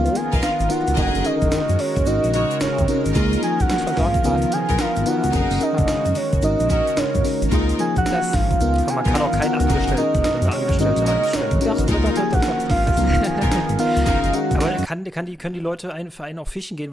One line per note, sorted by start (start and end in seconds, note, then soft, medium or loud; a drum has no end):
0.00 0.96 D#3 medium
0.00 0.64 B3 medium
0.00 0.96 B3 medium
0.00 0.64 D#4 medium
0.00 0.64 F4 medium
0.00 0.96 F4 medium
0.00 0.65 A#4 medium
0.00 0.96 A#4 medium
0.00 0.17 F5 loud
0.06 closed hi-hat soft
0.06 shaker soft
0.15 0.43 G#5 loud
0.15 closed hi-hat medium
0.15 tambourine medium
0.32 0.40 B1 medium
0.32 0.45 A#4 medium
0.32 0.45 B4 medium
0.32 0.46 D#5 medium
0.32 0.46 F5 medium
0.32 kick loud
0.32 closed hi-hat soft
0.32 shaker medium
0.42 0.49 G#1 soft
0.42 0.72 F5 loud
0.42 snare loud
0.42 closed hi-hat medium
0.42 tambourine medium
0.42 shaker medium
0.60 0.67 G#1 medium
0.60 closed hi-hat medium
0.60 shaker soft
0.70 0.95 B3 medium
0.70 0.95 D#4 medium
0.70 0.96 F4 medium
0.70 0.96 A#4 medium
0.70 1.27 F#5 loud
0.70 closed hi-hat medium
0.70 tambourine medium
0.87 0.95 C#2 medium
0.87 closed hi-hat medium
0.87 shaker medium
0.97 1.10 F#1 loud
0.97 2.05 D#3 medium
0.97 3.13 G#3 medium
0.97 1.23 C#4 medium
0.97 1.23 D#4 medium
0.97 3.13 F#4 medium
0.97 1.23 G#4 loud
0.97 1.23 G#4 medium
0.97 1.23 A#4 medium
0.97 6.39 A#4 medium
0.97 1.23 A#4 medium
0.97 1.23 D#5 loud
0.97 kick loud
0.97 closed hi-hat medium
0.97 tambourine medium
0.97 shaker medium
1.14 1.22 F#1 loud
1.14 closed hi-hat medium
1.14 shaker soft
1.24 2.05 C#4 medium
1.24 2.05 D#4 medium
1.24 2.07 G#4 medium
1.24 2.06 A#4 medium
1.24 1.81 D#5 loud
1.24 closed hi-hat medium
1.24 tambourine medium
1.42 1.49 F#1 medium
1.42 kick loud
1.42 closed hi-hat medium
1.42 shaker medium
1.51 1.58 F#2 soft
1.51 snare loud
1.51 closed hi-hat medium
1.51 tambourine medium
1.51 shaker medium
1.69 1.77 F#2 medium
1.69 closed hi-hat soft
1.69 shaker medium
1.79 2.08 C#5 medium
1.79 open hi-hat medium
1.96 2.04 F#1 medium
1.96 kick loud
1.96 closed hi-hat medium
1.96 shaker soft
2.06 2.19 G#1 loud
2.06 3.14 C#3 medium
2.06 2.82 C#4 medium
2.06 2.82 D#4 medium
2.06 2.83 F#4 medium
2.06 2.83 A#4 medium
2.06 2.33 D#5 medium
2.06 closed hi-hat medium
2.06 tambourine medium
2.06 shaker medium
2.24 2.45 A#1 medium
2.24 closed hi-hat medium
2.24 shaker soft
2.33 2.52 F#4 medium
2.33 2.53 A#4 medium
2.33 2.53 C#5 medium
2.33 2.59 D#5 medium
2.33 closed hi-hat medium
2.33 tambourine medium
2.51 closed hi-hat soft
2.51 shaker medium
2.60 2.68 G#1 soft
2.60 3.03 C#5 medium
2.60 snare loud
2.60 closed hi-hat medium
2.60 tambourine loud
2.60 shaker medium
2.78 2.86 G#1 loud
2.78 kick loud
2.78 closed hi-hat medium
2.78 shaker soft
2.88 3.13 C#4 medium
2.88 3.14 D#4 medium
2.88 3.14 F#4 medium
2.88 3.14 A#4 medium
2.88 closed hi-hat medium
2.88 tambourine medium
3.05 3.13 G#1 medium
3.05 closed hi-hat medium
3.05 shaker medium
3.15 3.36 C#2 loud
3.15 5.31 D#3 medium
3.15 5.31 F3 medium
3.15 3.41 A#3 loud
3.15 4.23 C#4 medium
3.15 3.41 D#4 medium
3.15 3.41 F4 loud
3.15 3.41 F4 medium
3.15 3.41 G#4 loud
3.15 3.41 A#4 medium
3.15 3.41 D#5 loud
3.15 kick loud
3.15 closed hi-hat medium
3.15 tambourine medium
3.15 shaker medium
3.32 closed hi-hat medium
3.32 shaker medium
3.42 4.25 F3 medium
3.42 4.24 A#3 medium
3.42 4.23 D#4 medium
3.42 4.25 G#4 medium
3.42 3.62 G#5 loud
3.42 closed hi-hat medium
3.42 tambourine medium
3.60 3.67 A#1 medium
3.60 4.00 F#5 loud
3.60 kick medium
3.60 closed hi-hat medium
3.60 shaker medium
3.69 snare loud
3.69 closed hi-hat medium
3.69 tambourine medium
3.69 shaker medium
3.87 closed hi-hat medium
3.87 shaker medium
3.97 4.18 G#1 medium
3.97 4.54 F5 loud
3.97 kick loud
3.97 snare medium
3.97 open hi-hat medium
4.14 kick loud
4.14 closed hi-hat medium
4.14 shaker soft
4.24 4.45 C#2 loud
4.24 5.00 B3 medium
4.24 5.32 B3 medium
4.24 5.00 D#4 medium
4.24 5.01 F4 medium
4.24 5.01 A#4 medium
4.24 closed hi-hat medium
4.24 tambourine medium
4.24 shaker medium
4.42 closed hi-hat medium
4.42 shaker soft
4.52 4.82 G#5 loud
4.52 closed hi-hat medium
4.52 tambourine medium
4.69 4.77 B1 medium
4.69 4.82 B3 medium
4.69 4.82 D#4 medium
4.69 4.82 F4 medium
4.69 4.82 A#4 loud
4.69 kick medium
4.69 closed hi-hat soft
4.69 shaker medium
4.78 4.86 G#1 soft
4.78 5.09 F5 loud
4.78 snare loud
4.78 closed hi-hat medium
4.78 tambourine medium
4.78 shaker medium
4.96 5.04 G#1 medium
4.96 closed hi-hat medium
4.96 shaker soft
5.06 5.31 B3 medium
5.06 5.32 D#4 medium
5.06 5.32 F4 medium
5.06 5.32 A#4 medium
5.06 5.64 F#5 loud
5.06 closed hi-hat medium
5.06 tambourine medium
5.24 5.31 C#2 medium
5.24 closed hi-hat medium
5.24 shaker medium
5.33 5.47 F#1 loud
5.33 6.41 D#3 medium
5.33 6.42 G#3 medium
5.33 5.59 C#4 medium
5.33 5.59 D#4 loud
5.33 5.59 D#4 medium
5.33 7.50 F#4 medium
5.33 5.59 G#4 medium
5.33 5.59 A#4 loud
5.33 5.59 A#4 medium
5.33 kick loud
5.33 closed hi-hat medium
5.33 tambourine medium
5.33 shaker medium
5.51 5.58 F#1 loud
5.51 closed hi-hat medium
5.51 shaker soft
5.60 6.41 C#4 medium
5.60 6.42 D#4 medium
5.60 6.43 G#4 medium
5.60 6.42 A#4 medium
5.60 6.18 D#5 loud
5.60 closed hi-hat medium
5.60 tambourine medium
5.60 shaker medium
5.78 5.86 F#1 medium
5.78 kick loud
5.78 closed hi-hat medium
5.78 shaker medium
5.88 5.95 F#2 soft
5.88 snare loud
5.88 closed hi-hat medium
5.88 tambourine medium
5.88 shaker medium
6.05 6.13 F#2 medium
6.05 closed hi-hat medium
6.05 shaker medium
6.15 6.43 C#5 medium
6.15 open hi-hat medium
6.15 shaker medium
6.33 6.40 F#1 medium
6.33 kick loud
6.33 closed hi-hat medium
6.33 shaker soft
6.42 6.56 G#1 loud
6.42 7.50 C#3 medium
6.42 7.51 G#3 medium
6.42 7.18 C#4 medium
6.42 7.19 D#4 medium
6.42 7.19 F#4 medium
6.42 14.86 A#4 medium
6.42 7.19 A#4 medium
6.42 6.69 D#5 loud
6.42 closed hi-hat medium
6.42 tambourine medium
6.42 shaker medium
6.60 6.81 A#1 medium
6.60 closed hi-hat medium
6.60 shaker soft
6.70 6.89 C#4 medium
6.70 6.89 F#4 medium
6.70 6.89 A#4 medium
6.70 7.00 D#5 loud
6.70 kick loud
6.70 closed hi-hat medium
6.70 tambourine medium
6.70 shaker medium
6.87 closed hi-hat soft
6.87 shaker medium
6.97 7.04 G#1 medium
6.97 7.42 C#5 medium
6.97 snare loud
6.97 closed hi-hat medium
6.97 tambourine loud
6.97 shaker medium
7.15 7.22 G#1 loud
7.15 kick loud
7.15 closed hi-hat medium
7.15 shaker soft
7.24 7.50 C#4 medium
7.24 7.50 D#4 medium
7.24 7.50 F#4 medium
7.24 7.50 A#4 medium
7.24 open hi-hat medium
7.24 tambourine medium
7.24 shaker medium
7.42 7.49 G#1 medium
7.42 closed hi-hat medium
7.42 shaker medium
7.51 7.72 C#2 loud
7.51 10.76 D#3 medium
7.51 9.68 F3 medium
7.51 7.77 A#3 medium
7.51 8.60 C#4 medium
7.51 7.77 D#4 medium
7.51 7.77 F4 medium
7.51 7.77 G#4 loud
7.51 7.77 A#4 loud
7.51 kick loud
7.51 closed hi-hat medium
7.51 tambourine medium
7.51 shaker medium
7.69 closed hi-hat medium
7.69 shaker medium
7.79 8.61 F3 medium
7.79 8.61 A#3 medium
7.79 8.60 D#4 medium
7.79 8.61 G#4 medium
7.79 7.96 G#5 loud
7.79 closed hi-hat medium
7.79 tambourine medium
7.96 8.04 A#1 medium
7.96 8.36 F#5 loud
7.96 kick loud
7.96 closed hi-hat medium
7.96 shaker medium
8.06 snare loud
8.06 closed hi-hat medium
8.06 tambourine medium
8.06 shaker medium
8.24 closed hi-hat soft
8.24 shaker medium
8.33 8.54 G#1 medium
8.33 8.91 F5 loud
8.33 kick loud
8.33 snare medium
8.33 open hi-hat medium
8.51 kick loud
8.51 closed hi-hat medium
8.51 shaker soft
8.61 8.81 C#2 loud
8.61 9.37 B3 medium
8.61 9.69 B3 medium
8.61 9.37 D#4 medium
8.61 9.37 F4 medium
8.61 9.37 A#4 medium
8.61 closed hi-hat medium
8.61 tambourine medium
8.61 shaker medium
8.78 closed hi-hat medium
8.78 shaker soft
8.88 9.18 G#5 loud
8.88 closed hi-hat medium
8.88 tambourine medium
9.05 9.13 B1 medium
9.05 9.18 B3 medium
9.05 9.18 D#4 medium
9.05 9.18 F4 medium
9.05 9.18 A#4 medium
9.05 kick medium
9.05 closed hi-hat soft
9.05 shaker medium
9.15 9.22 G#1 soft
9.15 9.45 F5 loud
9.15 snare loud
9.15 closed hi-hat medium
9.15 tambourine medium
9.15 shaker medium
9.32 9.40 G#1 medium
9.32 closed hi-hat medium
9.32 shaker soft
9.42 9.68 B3 medium
9.42 9.68 D#4 medium
9.42 9.68 F4 medium
9.42 9.68 A#4 medium
9.42 9.97 F#5 loud
9.42 closed hi-hat medium
9.42 tambourine medium
9.60 9.67 C#2 medium
9.60 closed hi-hat medium
9.60 shaker medium
9.69 9.83 F#1 loud
9.69 11.86 G#3 medium
9.69 9.95 C#4 medium
9.69 9.95 D#4 medium
9.69 11.86 F#4 medium
9.69 9.95 G#4 medium
9.69 9.96 G#4 medium
9.69 9.96 A#4 loud
9.69 kick loud
9.69 closed hi-hat medium
9.69 tambourine medium
9.69 shaker medium
9.87 9.95 F#1 loud
9.87 closed hi-hat medium
9.87 shaker soft
9.97 10.78 C#4 medium
9.97 10.78 D#4 medium
9.97 10.79 G#4 medium
9.97 10.79 A#4 medium
9.97 10.48 D#5 loud
9.97 closed hi-hat medium
9.97 tambourine medium
10.15 10.22 F#1 medium
10.15 kick loud
10.15 closed hi-hat medium
10.15 shaker medium
10.24 10.31 F#2 soft
10.24 snare loud
10.24 closed hi-hat medium
10.24 tambourine medium
10.24 shaker medium
10.42 10.49 F#2 medium
10.42 closed hi-hat medium
10.42 shaker medium
10.51 10.78 C#5 medium
10.51 open hi-hat medium
10.69 10.77 F#1 loud
10.69 kick loud
10.69 closed hi-hat medium
10.69 shaker soft
10.79 10.92 G#1 loud
10.79 11.87 C#3 medium
10.79 11.55 C#4 medium
10.79 11.55 D#4 medium
10.79 11.55 F#4 medium
10.79 11.56 A#4 medium
10.79 11.05 D#5 loud
10.79 closed hi-hat medium
10.79 tambourine medium
10.79 shaker medium
10.96 11.17 A#1 medium
10.96 closed hi-hat medium
10.96 shaker soft
11.06 11.25 C#4 medium
11.06 11.25 F#4 medium
11.06 11.25 A#4 medium
11.06 11.37 D#5 loud
11.06 closed hi-hat medium
11.06 tambourine medium
11.23 closed hi-hat soft
11.23 shaker medium
11.33 11.40 G#1 soft
11.33 11.79 C#5 medium
11.33 snare loud
11.33 closed hi-hat medium
11.33 tambourine loud
11.33 shaker medium
11.51 11.59 G#1 loud
11.51 kick loud
11.51 closed hi-hat medium
11.51 shaker soft
11.61 11.86 C#4 medium
11.61 11.86 D#4 medium
11.61 11.87 F#4 medium
11.61 11.87 A#4 medium
11.61 closed hi-hat medium
11.61 tambourine medium
11.78 11.86 G#1 medium
11.78 closed hi-hat medium
11.78 shaker medium
11.88 12.09 C#2 loud
11.88 14.86 D#3 medium
11.88 14.04 F3 medium
11.88 12.13 A#3 loud
11.88 12.96 C#4 medium
11.88 12.14 D#4 medium
11.88 12.13 D#4 medium
11.88 12.14 F4 medium
11.88 12.14 G#4 loud
11.88 12.14 A#4 loud
11.88 kick loud
11.88 closed hi-hat medium
11.88 tambourine medium
11.88 shaker medium
12.06 closed hi-hat medium
12.06 shaker soft
12.15 12.97 F3 medium
12.15 12.97 A#3 medium
12.15 12.96 D#4 medium
12.15 12.24 G4 medium
12.15 12.35 G#5 loud
12.15 closed hi-hat medium
12.15 tambourine medium
12.23 13.01 G#4 medium
12.33 12.40 A#1 medium
12.33 12.70 F#5 loud
12.33 kick loud
12.33 closed hi-hat medium
12.33 shaker medium
12.42 snare loud
12.42 closed hi-hat medium
12.42 tambourine medium
12.42 shaker medium
12.60 closed hi-hat medium
12.60 shaker medium
12.70 12.91 G#1 medium
12.70 13.27 F5 loud
12.70 kick loud
12.70 snare medium
12.70 open hi-hat medium
12.87 kick loud
12.87 closed hi-hat medium
12.87 shaker soft
12.97 13.18 C#2 loud
12.97 13.73 B3 medium
12.97 14.05 B3 medium
12.97 13.73 D#4 medium
12.97 13.73 F4 medium
12.97 13.74 A#4 medium
12.97 closed hi-hat medium
12.97 tambourine medium
12.97 shaker medium
13.15 closed hi-hat soft
13.15 shaker soft
13.24 13.79 G#5 loud
13.24 closed hi-hat medium
13.24 tambourine medium
13.42 13.49 B1 medium
13.42 13.55 B3 medium
13.42 13.55 D#4 medium
13.42 13.55 F4 medium
13.42 13.55 A#4 medium
13.42 kick medium
13.42 closed hi-hat soft
13.42 shaker medium
13.51 13.59 G#1 soft
13.51 snare loud
13.51 closed hi-hat medium
13.51 tambourine loud
13.51 shaker medium
13.69 13.77 G#1 loud
13.69 closed hi-hat medium
13.69 shaker soft
13.79 14.04 B3 medium
13.79 14.04 D#4 medium
13.79 14.05 F4 medium
13.79 14.05 A#4 medium
13.79 14.36 F5 loud
13.79 closed hi-hat medium
13.79 tambourine medium
13.96 14.04 C#2 loud
13.96 closed hi-hat medium
13.96 shaker medium
14.06 14.20 F#1 loud
14.06 14.86 G#3 medium
14.06 14.31 C#4 medium
14.06 14.32 D#4 loud
14.06 14.32 D#4 medium
14.06 14.86 F#4 medium
14.06 14.32 G#4 medium
14.06 14.32 A#4 loud
14.06 14.32 A#4 medium
14.06 kick loud
14.06 closed hi-hat medium
14.06 tambourine medium
14.06 shaker medium
14.24 14.31 F#1 loud
14.24 closed hi-hat medium
14.24 shaker soft
14.33 14.86 C#4 medium
14.33 14.86 D#4 medium
14.33 14.86 G#4 medium
14.33 14.86 A#4 medium
14.33 14.86 F#5 loud
14.33 closed hi-hat medium
14.33 tambourine medium
14.51 14.58 F#1 medium
14.51 kick loud
14.51 closed hi-hat medium
14.51 shaker medium
14.60 14.68 F#2 soft
14.60 snare loud
14.60 closed hi-hat medium
14.60 tambourine medium
14.60 shaker medium
14.78 14.86 F#2 loud
14.78 closed hi-hat medium
14.78 shaker soft